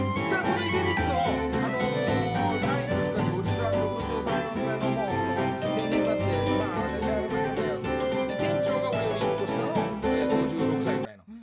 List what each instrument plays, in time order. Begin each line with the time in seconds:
Already playing: upright bass G2
0.03 violin C6
0.15 upright bass A2, steel-string acoustic guitar C#3 E3 G3 A3 C#4 E4 G4 A4, violin C#6
0.31 violin E5
0.41 upright bass G2, steel-string acoustic guitar C#3 E3 G3 A3 C#4 E4 A4, violin G5
0.46 steel-string acoustic guitar G4
0.56 violin B5
0.68 upright bass F#2, steel-string acoustic guitar C#3 G3, violin C#6
0.72 steel-string acoustic guitar E3 A3 C#4 E4 G4 A4
0.85 violin B5
0.97 upright bass E2, steel-string acoustic guitar C#3 E3 G3 A3 C#4 E4 G4 A4, violin G5
1.12 violin F5
1.23 upright bass D2, steel-string acoustic guitar D3 A3 C4 F#4 A4, violin F#5
1.40 violin A4
1.52 upright bass C2, steel-string acoustic guitar D3 A3 C4 F#4 A4, violin C5
1.67 violin E5
1.80 upright bass B1, steel-string acoustic guitar D3 A3 C4 F#4 A4, violin F#5
1.95 violin D5
2.07 upright bass A1, steel-string acoustic guitar D3 A3 C4 F#4 A4, violin E5
2.21 violin F#5
2.34 upright bass G1, steel-string acoustic guitar D3 F#3 B3 D4 G4, violin G5
2.50 violin F#5
2.61 upright bass B1, steel-string acoustic guitar D3 F#3 B3 D4 G4, violin E5
2.76 violin C#5
2.87 upright bass F#1, steel-string acoustic guitar D3 F#3 B3 G4, violin D5
2.91 steel-string acoustic guitar D4
3.04 muted upright bass stroke
3.16 upright bass A1, steel-string acoustic guitar D3 F#3 B3 D4 G4
3.43 upright bass G1, steel-string acoustic guitar D3 F#3 B3 D4 G4
3.48 steel-string acoustic guitar D5
3.72 steel-string acoustic guitar D3 F#3 B3 D4 G4 B4
3.99 upright bass D2, steel-string acoustic guitar D3 F#3 B3 D4 G4
4.26 steel-string acoustic guitar D3 F#3 B3 D4 G4 A4
4.54 upright bass C2, steel-string acoustic guitar C3 G3 C4 E4 G4
4.80 steel-string acoustic guitar C3 G3 C4 E4 G4
4.96 violin G4
5.07 upright bass G1, steel-string acoustic guitar C3 G3 C4 E4 G4, violin A4
5.36 steel-string acoustic guitar C3 G3 C4 E4 G4, violin G4
5.61 upright bass C2, steel-string acoustic guitar C3 D#5
5.66 steel-string acoustic guitar G3 C4 D#4 G4 D5
5.79 steel-string acoustic guitar D5
5.91 steel-string acoustic guitar C3 G3 C4 D#4 G4 D5
6.05 steel-string acoustic guitar C5
6.18 upright bass G1, steel-string acoustic guitar C3 G3 C4 D#4 G4 D5
6.32 steel-string acoustic guitar B4
6.46 steel-string acoustic guitar C3 G3 C4 D#4 G4 D5
6.61 steel-string acoustic guitar A4
6.74 upright bass D2, steel-string acoustic guitar D3 A3 C4 F#4 A4
6.89 steel-string acoustic guitar F#4
7.02 steel-string acoustic guitar D3 A3 C4 F#4 A4
7.16 violin F#4
7.28 upright bass A1, steel-string acoustic guitar D3 A3 C4 F#4 A4, violin A4
7.44 violin G4
7.54 steel-string acoustic guitar D3 A3 C4 F#4 A4, violin F#4
7.83 upright bass D2, steel-string acoustic guitar D3 G3 C4 D4 G4 A4
8.00 steel-string acoustic guitar C5
8.11 steel-string acoustic guitar D3 G3 C4 D4 G4
8.29 steel-string acoustic guitar D5
8.38 upright bass A1, steel-string acoustic guitar D3 G3 C4 D4 G4
8.66 steel-string acoustic guitar D3 G3 C4 D4 G4
8.92 upright bass A1, steel-string acoustic guitar C#3 E3 G3 A3 C#4 E4 G4 A4 E5
9.10 steel-string acoustic guitar C#5
9.20 steel-string acoustic guitar C#3 E3 G3 A3 C#4 E4 G4 A4 B4
9.38 steel-string acoustic guitar A4
9.47 upright bass B1, steel-string acoustic guitar C#3 E3 G3 A3 C#4 E4 G4 A4
9.75 upright bass C#2, steel-string acoustic guitar C#3 E3 G3 A3 C#4 E4 G4 A4
10.02 upright bass D2, steel-string acoustic guitar D3 A3 C4 F#4 A4 D5
10.20 steel-string acoustic guitar B4
10.29 steel-string acoustic guitar D3 A3 C4 F#4 A4
10.57 upright bass A1, steel-string acoustic guitar D3 A3 C4 F#4 A4
10.86 steel-string acoustic guitar D3 A3 C4 F#4 A4